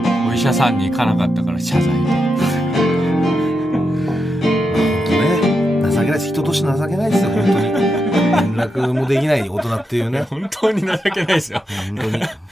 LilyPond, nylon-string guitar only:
\new Staff \with { instrumentName = "Nylon-string guitar" } { \time 4/4 \key g \minor \tempo 4 = 89 <bes, f bes c' f'>8. <bes c' f'>4.~ <bes c' f'>16 <f bes c' f'>8 <f bes c' f'>8 <f bes c' f'>8 | <f, c ees a ees' f'>8. <ees a ees' f'>4.~ <ees a ees' f'>16 <ees a ees' f'>8 <ees a ees' f'>8 <ees a ees' f'>8 | <g, d g bes d' g'>8. <g bes d' g'>4.~ <g bes d' g'>16 <g bes d' g'>8 <g bes d' g'>8 <g bes d' g'>8 | <bes, f bes d' bes'>8 r2. r8 | }